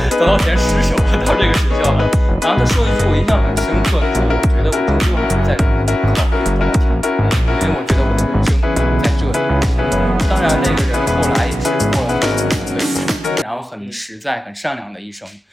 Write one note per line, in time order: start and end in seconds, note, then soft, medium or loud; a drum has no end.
0.11 0.41 B3 medium
0.11 0.41 D#4 medium
0.11 0.41 G#4 medium
0.11 0.41 B4 medium
0.11 closed hi-hat medium
0.26 0.37 G#1 medium
0.40 0.70 B1 loud
0.40 kick loud
0.40 clap loud
0.40 closed hi-hat medium
0.55 0.85 B3 medium
0.55 0.85 D#4 medium
0.55 0.85 G#4 medium
0.55 0.85 B4 medium
0.69 0.92 F#1 loud
0.69 closed hi-hat medium
0.97 1.33 G#1 loud
0.97 1.18 B3 medium
0.97 1.18 D#4 medium
0.97 1.18 G#4 medium
0.97 1.18 B4 loud
0.97 kick loud
0.97 closed hi-hat medium
1.26 1.56 B3 medium
1.26 1.56 D#4 medium
1.26 1.56 G#4 medium
1.26 1.56 B4 loud
1.26 closed hi-hat medium
1.42 1.53 G#1 medium
1.55 kick loud
1.55 clap loud
1.55 closed hi-hat medium
1.70 1.90 B3 medium
1.70 1.90 D#4 medium
1.70 1.90 G#4 medium
1.70 1.90 C#5 medium
1.84 2.07 G#1 medium
1.84 closed hi-hat soft
1.99 2.29 B3 medium
1.99 2.29 D#4 medium
1.99 2.29 G#4 medium
1.99 2.29 B4 loud
2.13 kick loud
2.13 closed hi-hat medium
2.28 2.39 F#1 medium
2.42 2.71 B3 medium
2.42 2.71 D#4 medium
2.42 2.72 G#4 medium
2.42 2.72 B4 medium
2.42 2.69 B5 medium
2.42 closed hi-hat medium
2.57 2.68 B1 medium
2.71 2.94 G#1 medium
2.71 2.98 G#5 medium
2.71 kick loud
2.71 clap loud
2.71 closed hi-hat medium
2.86 3.15 B3 medium
2.86 3.15 D#4 medium
2.86 3.16 G#4 medium
2.86 3.16 B4 medium
2.99 3.22 F#1 loud
2.99 3.26 D#5 medium
2.99 closed hi-hat soft
3.28 3.63 G#1 loud
3.28 3.49 C#4 medium
3.28 3.49 E4 medium
3.28 3.49 F#4 medium
3.28 3.49 A#4 loud
3.28 kick loud
3.28 closed hi-hat medium
3.57 3.87 C#4 medium
3.57 3.87 E4 medium
3.57 3.87 F#4 medium
3.57 3.87 A#4 loud
3.57 closed hi-hat medium
3.72 3.83 G#1 loud
3.86 kick loud
3.86 clap loud
3.86 closed hi-hat medium
4.01 4.20 C#4 medium
4.01 4.20 E4 medium
4.01 4.21 F#4 medium
4.01 4.21 A#4 loud
4.15 4.38 A#1 medium
4.15 closed hi-hat soft
4.30 4.60 C#4 medium
4.30 4.60 E4 medium
4.30 4.60 F#4 medium
4.30 4.60 A#4 loud
4.43 kick loud
4.43 closed hi-hat medium
4.59 4.70 G#1 medium
4.72 5.02 C#4 medium
4.72 5.02 E4 medium
4.72 5.02 F#4 medium
4.72 5.02 A#4 medium
4.72 closed hi-hat medium
4.88 4.99 C#2 medium
5.01 5.24 A#1 loud
5.01 kick loud
5.01 clap loud
5.01 closed hi-hat medium
5.16 5.46 C#4 medium
5.16 5.46 E4 medium
5.16 5.46 F#4 medium
5.16 5.46 A#4 loud
5.30 5.53 F#1 loud
5.30 closed hi-hat medium
5.59 5.94 G#1 loud
5.59 5.79 C#4 medium
5.59 5.79 E4 medium
5.59 5.79 F#4 medium
5.59 5.79 A#4 medium
5.59 kick loud
5.59 closed hi-hat medium
5.88 6.17 C#4 medium
5.88 6.17 E4 medium
5.88 6.17 F#4 medium
5.88 6.18 A#4 medium
5.88 closed hi-hat medium
6.03 6.14 G#1 loud
6.17 kick loud
6.17 clap loud
6.17 closed hi-hat medium
6.32 6.51 C#4 medium
6.32 6.51 E4 medium
6.32 6.51 F#4 medium
6.32 6.51 A#4 loud
6.46 6.69 F#1 medium
6.46 closed hi-hat medium
6.61 6.90 C#4 medium
6.61 6.90 E4 medium
6.61 6.90 F#4 medium
6.61 6.91 A#4 loud
6.74 kick loud
6.74 closed hi-hat medium
6.90 7.01 A#1 medium
7.03 7.33 C#4 medium
7.03 7.33 E4 medium
7.03 7.33 F#4 medium
7.03 7.33 A#4 medium
7.03 closed hi-hat medium
7.19 7.29 G#1 medium
7.32 7.55 A#1 loud
7.32 kick loud
7.32 clap loud
7.32 closed hi-hat medium
7.47 7.77 C#4 medium
7.47 7.77 E4 medium
7.47 7.77 F#4 medium
7.47 7.77 A#4 medium
7.61 7.73 F#1 medium
7.61 closed hi-hat medium
7.90 8.25 G#1 loud
7.90 12.19 C#3 medium
7.90 12.19 E3 medium
7.90 12.19 B3 medium
7.90 8.40 C#4 medium
7.90 8.40 E4 medium
7.90 8.40 G#4 medium
7.90 8.40 B4 medium
7.90 kick loud
7.90 snare medium
7.90 closed hi-hat medium
8.18 closed hi-hat medium
8.34 8.45 G#1 medium
8.47 kick loud
8.47 snare medium
8.47 closed hi-hat medium
8.63 8.72 C#4 medium
8.63 8.72 E4 medium
8.63 8.72 G#4 medium
8.63 8.72 B4 medium
8.76 8.99 B1 medium
8.76 9.16 C#4 medium
8.76 9.16 E4 medium
8.76 9.16 G#4 medium
8.76 9.17 B4 medium
8.76 closed hi-hat soft
9.05 kick loud
9.05 snare medium
9.05 closed hi-hat medium
9.21 9.31 G#1 medium
9.34 9.64 C#4 medium
9.34 9.64 E4 medium
9.34 9.64 G#4 medium
9.34 9.64 B4 medium
9.34 closed hi-hat medium
9.49 9.64 C#2 medium
9.63 9.86 B1 loud
9.63 kick loud
9.63 snare medium
9.63 closed hi-hat medium
9.78 10.08 C#4 medium
9.78 10.08 E4 medium
9.78 10.08 G#4 medium
9.78 10.08 B4 medium
9.92 10.22 F#1 medium
9.92 closed hi-hat medium
10.20 10.56 G#1 loud
10.20 10.70 C#4 medium
10.20 10.70 E4 medium
10.20 10.70 G#4 medium
10.20 10.70 B4 loud
10.20 kick loud
10.20 snare medium
10.20 closed hi-hat medium
10.20 shaker medium
10.36 shaker medium
10.49 closed hi-hat medium
10.49 shaker medium
10.65 10.76 G#1 medium
10.65 shaker medium
10.78 kick loud
10.78 snare medium
10.78 closed hi-hat medium
10.78 shaker medium
10.93 11.03 C#4 medium
10.93 11.03 E4 medium
10.93 11.03 G#4 medium
10.93 11.03 B4 medium
10.93 shaker medium
11.07 11.30 E1 loud
11.07 11.47 C#4 medium
11.07 11.47 E4 medium
11.07 11.47 G#4 medium
11.07 11.47 B4 loud
11.07 closed hi-hat soft
11.07 shaker medium
11.23 shaker medium
11.36 kick loud
11.36 snare medium
11.36 closed hi-hat medium
11.36 shaker medium
11.51 11.62 B1 medium
11.51 shaker medium
11.65 11.94 C#4 medium
11.65 11.94 E4 medium
11.65 11.94 G#4 medium
11.65 11.95 B4 medium
11.65 closed hi-hat medium
11.65 shaker medium
11.80 11.95 G#1 medium
11.80 shaker medium
11.93 12.17 B1 medium
11.93 12.08 G#5 medium
11.93 kick loud
11.93 snare medium
11.93 closed hi-hat medium
11.93 shaker medium
12.09 12.21 C#4 medium
12.09 12.22 E4 medium
12.09 12.23 G#4 medium
12.09 12.23 B4 medium
12.09 12.48 F#5 medium
12.09 shaker soft
12.22 12.81 G#1 loud
12.22 13.42 D#3 medium
12.22 13.42 F#3 medium
12.22 13.03 C#4 medium
12.22 13.42 C#4 medium
12.22 13.04 D#4 medium
12.22 13.04 F#4 medium
12.22 13.04 A#4 loud
12.22 snare medium
12.22 closed hi-hat medium
12.22 shaker medium
12.38 shaker medium
12.51 kick loud
12.51 snare medium
12.51 closed hi-hat medium
12.51 tambourine medium
12.51 shaker medium
12.67 shaker medium
12.80 snare medium
12.80 open hi-hat medium
12.80 tambourine soft
12.80 shaker medium
12.95 13.06 F#1 medium
12.95 shaker medium
13.09 kick loud
13.09 snare medium
13.09 closed hi-hat medium
13.09 tambourine medium
13.09 shaker medium
13.24 13.33 C#4 medium
13.24 13.34 D#4 medium
13.24 13.34 F#4 medium
13.24 13.34 A#4 medium
13.24 shaker medium
13.37 13.42 F#1 medium
13.37 13.42 C#4 medium
13.37 13.42 D#4 medium
13.37 13.42 F#4 medium
13.37 13.42 A#4 loud
13.37 snare medium
13.37 open hi-hat medium
13.37 tambourine medium
13.37 shaker medium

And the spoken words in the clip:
早稻田失手 到这个学校的。然后他说一句我印象很深刻，他说我觉得我终究还会再。考回早稻田的，嗯，因为我觉得我的人生不能在这里，嗯，当然那个人后来也是过了很普通的一生，然后很实在、很善良的一生。